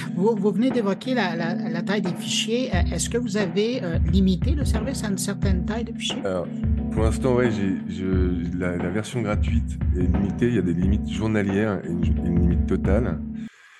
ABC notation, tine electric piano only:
X:1
M:4/4
L:1/16
Q:"Swing 16ths" 1/4=89
K:Bphr
V:1 name="Tine electric piano" clef=bass
[D,F,A,B,]4- [D,F,A,B,] z [D,F,A,B,]2 [D,F,A,B,]6- [D,F,A,B,] z | [C,E,G,B,]4- [C,E,G,B,] z [C,E,G,B,]4- [C,E,G,B,] [C,E,G,B,] [C,E,G,B,]2 [C,E,G,B,]2 | [D,F,A,B,]4- [D,F,A,B,] z [D,F,A,B,]2 [D,F,A,B,]6- [D,F,A,B,] z | [C,E,G,B,]4- [C,E,G,B,] z [C,E,G,B,]4- [C,E,G,B,] [C,E,G,B,] [C,E,G,B,]2 [C,E,G,B,]2 |
[D,F,A,B,]4- [D,F,A,B,] z [D,F,A,B,]2 [D,F,A,B,]6- [D,F,A,B,] z |]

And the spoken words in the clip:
Vous, vous, venez d'évoquer la, la, la, taille des fichiers. Euh, est-ce que vous avez euh, limité le service à une certaine taille de fichiers? Alors, pour l'instant, ouais, j'ai, je, la, la, version gratuite est limitée. Il y a des limites journalières et une, une limite totale.